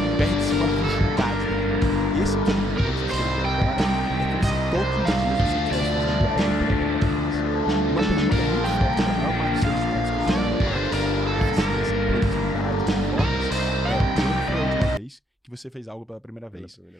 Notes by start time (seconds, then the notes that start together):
Already playing: A1 A#2 D3 F3 A#3 D4 D5
0.19 G1 G2 D3 G3 A#3 D4, kick
0.51 G1 A#4, open hi-hat
0.84 A4
1.01 kick
1.16 G1 G2 D3 G3 A#3 D4 A#4, snare, open hi-hat
1.49 G1
1.82 G1, kick, open hi-hat
2.15 G1
2.46 G1, snare, open hi-hat
2.77 C2 C3 G3 C4 D#4 A#4, kick
3.11 C2 C5, open hi-hat
3.45 G5
3.62 kick
3.78 C2 C3 G3 C4 D#4, snare, open hi-hat
4.10 C2
4.43 C2 D#5, kick, open hi-hat
4.75 C2 C5
5.05 C2 F5, snare, open hi-hat
5.39 D2 D3 F3 A3 D4, kick
5.71 D2 D5, open hi-hat
6.07 snare
6.21 kick
6.36 D2 D3 F3 A3, snare, open hi-hat
6.40 D4
6.70 D2, kick
7.01 D2, kick, open hi-hat
7.34 D2
7.67 D2, snare
7.98 D2 A4, snare
8.17 snare
8.31 A#1 A#2 D3 F3 A#3 D4 A#4, kick, open hi-hat
8.64 G5, snare
8.81 kick
8.97 A#1, snare, open hi-hat
9.29 A#1 A#2 D3 F3 A#3 D4
9.61 A#1 F5, kick, open hi-hat
9.95 A#1
10.26 A#1 D5, snare, open hi-hat
10.60 G1 G2 D3 G3 A#3 D4, kick
10.75 C5
10.92 G1 A#4, open hi-hat
11.27 A4
11.41 kick
11.56 G1 G2 D3 G3 A#3 D4 A#4, snare, open hi-hat
11.88 G1
12.22 G1, kick, open hi-hat
12.54 G1
12.86 G1, snare, open hi-hat
13.19 C2 C3 G3 C4 D#4 A#4, kick
13.51 C2 C5, open hi-hat
13.85 G5
14.00 kick
14.15 C2 C3 G3 C4 D#4, snare, open hi-hat
14.48 C2 D#5
14.81 C2, kick, open hi-hat